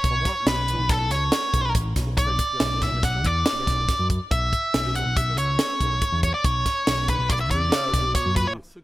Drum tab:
HH |xxxxxxxxxx|xxxxxxxxxx|xxxxxxxxxx|xxxxxxxxxx|
SD |-oo-ooo--o|--ooo-ooo-|--o---o---|-oo---oo--|
BD |oo--o--ooo|oo-ooo-ooo|oo--o--ooo|oo-ooo-ooo|